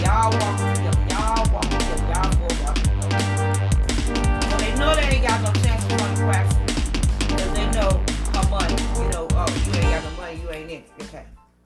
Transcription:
<<
  \new Staff \with { instrumentName = "Brass ensemble" } { \time 4/4 \key g \phrygian \tempo 4 = 172 r8. <bes d' g'>8. <bes d' g'>8 r2 | r8. <bes d' g'>8. r2 r8 | r8. <bes d' g'>8. <bes d' g'>8 r4. <bes d' g'>8~ | <bes d' g'>8. <bes d' g'>8. <bes d' g'>8 r2 |
r8. <bes d' g'>8. <bes d' g'>8 r2 | r8. <bes d' g'>8. <bes d' g'>8 r2 | r8. <bes d' g'>8. <bes d' g'>8 r2 | <bes d' g'>8 r2. r8 | }
  \new Staff \with { instrumentName = "Detuned saw bass" } { \clef bass \time 4/4 \key g \phrygian g,2. f,,4 | g,,4. g,,4. g,,4 | g,2~ g,8 g,,4. | g,,4. g,,4. g,4~ |
g,2. f,,4 | g,,4. g,,4. aes,,4~ | aes,,8 g,,4. r8 g,4. | g,,8 r2. r8 | }
  \new DrumStaff \with { instrumentName = "Drums" } \drummode { \time 4/4 <hh bd>8 hh16 sn16 <hh sn>8 hho8 hh8 <hh bd>8 <hh sn>16 <bd sn>16 hh16 sn16 | <hh bd>8 <hh sn>16 sn16 <hh sn>8 hh8 hh16 sn16 <hh bd>8 <hh sn>8 hh16 sn16 | <hh bd>8 hh16 sn16 <hh sn>8 hho8 hh8 <hh bd>8 <hh sn>16 <bd sn>16 hh16 sn16 | <hh bd>8 <hh sn>16 sn16 <hh sn>8 hh8 hh16 sn16 <hh bd>8 <hh sn>8 hh16 sn16 |
<hh bd>8 hh16 sn16 <hh sn>8 hho8 hh8 <hh bd>8 <hh sn>16 <bd sn>16 hh16 sn16 | <hh bd>8 <hh sn>16 sn16 <hh sn>8 hh8 hh16 sn16 <hh bd>8 <hh sn>8 hh16 sn16 | <hh bd>8 <hh sn>16 sn16 <hh sn>8 hho8 hh8 <hh bd>8 <hh sn>16 <bd sn>16 hh16 sn16 | <cymc bd>4 r4 r4 r4 | }
>>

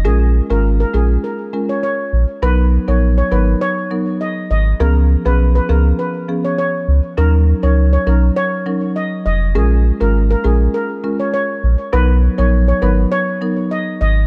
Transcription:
<<
  \new Staff \with { instrumentName = "Steel pan" } { \time 4/4 \key ees \minor \tempo 4 = 101 aes'8 r16 bes'16 r16 bes'16 aes'16 r16 bes'16 r8 des''16 des''8. r16 | b'8 r16 des''16 r16 des''16 b'16 r16 des''8. r16 dis''16 r16 dis''16 r16 | bes'8 r16 ces''16 r16 ces''16 bes'16 r16 ces''16 r8 des''16 des''8. r16 | bes'8 r16 des''16 r16 des''16 bes'16 r16 des''8. r16 ees''16 r16 ees''16 r16 |
aes'8 r16 bes'16 r16 bes'16 aes'16 r16 bes'16 r8 des''16 des''8. r16 | b'8 r16 des''16 r16 des''16 b'16 r16 des''8. r16 dis''16 r16 dis''16 r16 | }
  \new Staff \with { instrumentName = "Marimba" } { \time 4/4 \key ees \minor <aes des' f' bes'>16 r8 <aes des' f' bes'>16 r8 <aes des' f' bes'>16 r8. <aes des' f' bes'>16 r4 r16 | <fis b dis' ais'>16 r8 <fis b dis' ais'>16 r8 <fis b dis' ais'>16 r8. <fis b dis' ais'>16 r4 r16 | <f ces' des' aes'>16 r8 <f ces' des' aes'>16 r8 <f ces' des' aes'>16 r8. <f ces' des' aes'>16 r4 r16 | <ges des' ees' bes'>16 r8 <ges des' ees' bes'>16 r8 <ges des' ees' bes'>16 r8. <ges des' ees' bes'>16 r4 r16 |
<aes des' f' bes'>16 r8 <aes des' f' bes'>16 r8 <aes des' f' bes'>16 r8. <aes des' f' bes'>16 r4 r16 | <fis b dis' ais'>16 r8 <fis b dis' ais'>16 r8 <fis b dis' ais'>16 r8. <fis b dis' ais'>16 r4 r16 | }
  \new Staff \with { instrumentName = "Sub bass" } { \clef bass \time 4/4 \key ees \minor bes,,8. aes,,8. bes,,8 r4. bes,,16 r16 | b,,8. ais,,8. aes,,8 r4. aes,,8 | des,8. ces,8. des,8 r4. des,16 r16 | ees,8. des,8. ces,8 r4. f,,8 |
bes,,8. aes,,8. bes,,8 r4. bes,,16 r16 | b,,8. ais,,8. aes,,8 r4. aes,,8 | }
>>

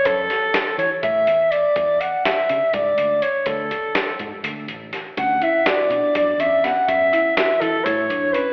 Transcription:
<<
  \new Staff \with { instrumentName = "Soprano saxophone" } { \time 7/8 \key fis \minor \tempo 4 = 123 a'4. cis''8 e''4 d''8~ | d''8 fis''8 e''4 d''4 cis''8 | a'2 r4. | fis''8 e''8 d''4 d''8 e''8 fis''8 |
e''4 e''8 a'8 cis''4 b'8 | }
  \new Staff \with { instrumentName = "Marimba" } { \time 7/8 \key fis \minor r2. r8 | r2. r8 | r2. r8 | cis'8 e'8 fis'8 d'8 d'8 cis'8 b8 |
cis'8 e'8 fis'8 e'8 e'8 d'8 cis'8 | }
  \new Staff \with { instrumentName = "Fingered electric bass" } { \clef bass \time 7/8 \key fis \minor fis,8 r4 e16 r16 a,8 e,8 r8 | e,8 r4 cis16 r16 gis,8 d,8 r8 | d,8 r4 gis,16 r16 d,8 a,,8 r8 | d,8 r4 b,16 r16 fis,8 e,8 r8 |
fis,8 r4 e16 r16 a,8 fis,8 r8 | }
  \new DrumStaff \with { instrumentName = "Drums" } \drummode { \time 7/8 <hh bd>8 <hh sn>8 <hh sn>8 hh8 <hh bd>8 hh8 hh8 | <hh bd>8 hh8 <hh sn>8 hh8 <hh bd>8 hh8 hh8 | <hh bd>8 <hh bd>8 <hh sn>8 <hh bd>8 hh8 hh8 <hh sn>8 | <hh bd>8 hh8 <hh sn>8 hh8 <hh bd>8 hh8 <hh sn>8 |
<hh bd>8 hh8 <hh sn>8 hh8 <hh bd>8 hh8 hh8 | }
>>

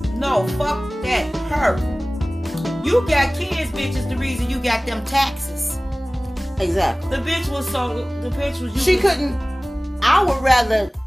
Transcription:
<<
  \new Staff \with { instrumentName = "Tenor saxophone" } { \time 5/4 \key c \major \tempo 4 = 138 r8 fis'4 aes'8 \tuplet 3/2 { a'8 fis'8 dis'8 e'8 dis'8 fis'8 } dis'8 r8 | r4 e'8 g'8 e'8 d'8 r2 | b4 c'4 d'4 c'8. b8. c'8 | d'4 e'8 f'8 g'4 d'4 e'8. r16 |
b4 c'4 d'4 c'8. b8. e'8 | }
  \new Staff \with { instrumentName = "Clean electric guitar" } { \time 5/4 \key c \major dis'4 des'8 dis'8 des'4 dis'8 b8 b8 des'8 | e'4 d'8 e'8 d'4 e'8 d'8 d'8 e'8 | e'4 d'8 e'8 d'4 e'8 c'8 c'8 d'8 | e'4 d'8 e'8 d'4 e'8 d'8 d'8 e'8 |
e'4 d'8 e'8 d'4 e'8 c'8 c'8 d'8 | }
  \new Staff \with { instrumentName = "Tine electric piano" } { \time 5/4 \key c \major <fis a des' dis'>8 <fis a des' dis'>2 r4 <fis a des' fis'>8. <fis a des' dis'>8. | <g b d' e'>8 <g b d' e'>2 r4 <g b d' g'>8. <g b d' e'>8. | r1 r4 | r1 r4 |
r1 r4 | }
  \new Staff \with { instrumentName = "Analog synth bass" } { \clef bass \time 5/4 \key c \major b,,8. b,8. b,,8 r16 b,,8. a,,8 r16 dis,8. b,,8 | e,8. e8. e,8 r16 e,8. d,8 r16 g,8. e,8 | c,1~ c,4 | e,1~ e,4 |
c,1~ c,4 | }
  \new DrumStaff \with { instrumentName = "Drums" } \drummode { \time 5/4 <hh bd>8 hh8 <hh sn>8 <hh sn>8 hh8 hh8 <hh sn>8 <hh bd sn>8 <hh bd>8 <hh sn>8 | <hh bd>8 hh8 <hh sn>8 hh8 <hh bd sn>8 hh8 <hh sn>8 hh8 <hh bd>8 hh8 | <hh bd>8 hh8 hh8 hh8 hh8 hh8 hh8 <hh bd>8 <hh bd>8 hh8 | <hh bd>8 hh8 hh8 hh8 <hh bd>8 hh8 hh8 hh8 <hh bd>8 hh8 |
<hh bd>8 hh8 hh8 hh8 hh8 hh8 hh8 <hh bd>8 <hh bd>8 hh8 | }
>>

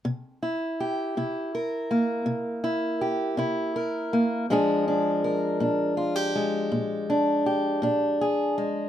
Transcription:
\new Staff \with { instrumentName = "Steel-string acoustic guitar" } { \time 12/8 \key c \mixolydian \tempo 4. = 54 << { r8 e'8 g'8 e'8 bes'8 bes4 e'8 g'8 e'8 bes'8 bes8 | <f aes d' aes'>8 d'8 bes'8 d'8 f'16 g'16 aes4 d'8 g'8 d'8 aes'8 aes8 | } \\ { c4 r8 c4 r8 c4 r8 c4 r8 | bes,4 r8 bes,4 r8 bes,4 r8 bes,4 r8 | } >> }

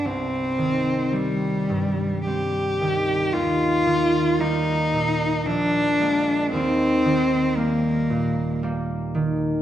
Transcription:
<<
  \new Staff \with { instrumentName = "Cello" } { \time 3/4 \key ees \major \tempo 4 = 56 c'4 g4 g'4 | f'4 ees'4 d'4 | c'4 bes4 r4 | }
  \new Staff \with { instrumentName = "Harp" } { \clef bass \time 3/4 \key ees \major <c, g>8 ees8 <g c'>8 g,8 <g c'>8 ees8 | ees,8 ees8 <g bes>8 bes,8 bes,,8 <aes bes>8 | ees,8 ees8 <g bes>8 bes,8 <g bes>8 ees8 | }
>>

